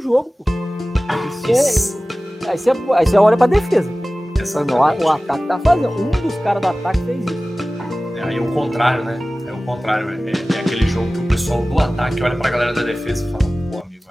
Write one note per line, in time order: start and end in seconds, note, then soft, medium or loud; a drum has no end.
0.47 3.06 F3 medium
0.47 1.11 A4 medium
0.47 0.63 C5 medium
0.47 kick medium
0.47 closed hi-hat medium
0.79 1.44 F4 medium
0.79 closed hi-hat soft
0.95 1.26 A4 medium
0.95 kick medium
0.95 cross-stick medium
1.11 2.09 A4 medium
1.11 closed hi-hat medium
1.44 2.40 F4 soft
1.44 1.59 C5 medium
1.44 cross-stick medium
1.44 closed hi-hat medium
1.76 4.34 G3 medium
1.76 kick medium
1.76 closed hi-hat medium
2.09 3.07 A4 medium
2.09 cross-stick medium
2.09 closed hi-hat soft
2.41 3.38 F4 medium
2.41 cross-stick medium
2.41 closed hi-hat medium
2.73 5.33 D4 medium
2.73 2.90 C5 medium
2.73 closed hi-hat soft
3.06 6.56 F3 medium
3.06 3.70 A4 medium
3.06 3.21 C5 medium
3.06 kick medium
3.06 closed hi-hat medium
3.38 4.02 F4 soft
3.38 closed hi-hat soft
3.54 3.86 A4 medium
3.54 kick medium
3.54 cross-stick medium
3.71 4.67 A4 medium
3.71 closed hi-hat medium
4.02 4.99 F4 soft
4.02 4.19 C5 medium
4.02 closed hi-hat medium
4.35 5.71 G3 medium
4.35 kick medium
4.35 closed hi-hat medium
4.68 5.65 A4 soft
4.68 cross-stick medium
4.68 closed hi-hat soft
5.00 5.97 F4 soft
5.00 cross-stick medium
5.00 closed hi-hat medium
5.33 5.98 D4 medium
5.33 5.48 G4 medium
5.33 closed hi-hat soft
5.65 8.24 A#2 medium
5.65 6.28 A4 medium
5.65 5.81 C5 medium
5.65 kick medium
5.65 closed hi-hat medium
5.97 6.61 D4 medium
5.97 closed hi-hat soft
6.13 6.44 A#4 medium
6.13 kick medium
6.13 cross-stick medium
6.29 7.25 A4 medium
6.29 closed hi-hat medium
6.62 7.58 D4 soft
6.62 6.78 C5 medium
6.62 cross-stick medium
6.62 closed hi-hat medium
6.94 8.30 F3 medium
6.94 kick medium
6.94 closed hi-hat medium
7.26 8.30 A4 soft
7.26 cross-stick medium
7.26 closed hi-hat soft
7.58 8.24 D4 soft
7.58 cross-stick medium
7.58 closed hi-hat medium
7.90 8.55 A#3 medium
7.90 8.07 C5 medium
7.90 closed hi-hat soft
8.23 10.81 C3 medium
8.23 8.87 E4 medium
8.23 8.39 C5 medium
8.55 9.19 A#3 soft
8.72 9.03 A4 medium
8.88 9.84 E4 medium
9.20 10.17 A#3 soft
9.20 9.36 A#4 medium
9.52 10.50 G3 medium
9.85 10.88 E4 medium
10.18 10.89 A#3 medium
10.34 snare medium
10.50 11.17 G3 medium
10.50 10.66 G4 medium
10.50 snare medium
10.66 snare medium
10.81 11.08 F1 medium
10.81 13.40 F3 medium
10.81 kick medium
10.81 crash medium
11.14 12.11 F4 medium
11.14 closed hi-hat soft
11.30 11.43 F1 medium
11.30 kick medium
11.30 cross-stick medium
11.47 11.72 C2 medium
11.47 12.44 A4 medium
11.47 closed hi-hat medium
11.78 13.04 A1 medium
11.78 12.76 D4 soft
11.78 kick medium
11.78 cross-stick medium
11.78 closed hi-hat medium
12.11 13.08 F4 medium
12.11 closed hi-hat medium
12.43 13.81 A4 medium
12.43 cross-stick medium
12.43 closed hi-hat soft
12.75 13.81 D4 medium
12.75 cross-stick medium
12.75 closed hi-hat medium
13.08 13.34 G1 medium
13.08 13.73 F4 medium
13.08 closed hi-hat soft
13.40 13.66 F1 medium
13.40 13.81 F3 medium
13.40 kick medium
13.40 closed hi-hat medium
13.73 13.81 F4 soft
13.73 closed hi-hat soft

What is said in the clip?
jogo. Pô. Isso, Isso. É, aí, você, aí você olha para a defesa. Exatamente. O, ataque tá fazendo. Um dos caras do ataque fez isso. É, aí é o contrário, né? É o contrário. É, é aquele jogo que o pessoal do ataque olha para a galera da defesa e fala: pô, amigo,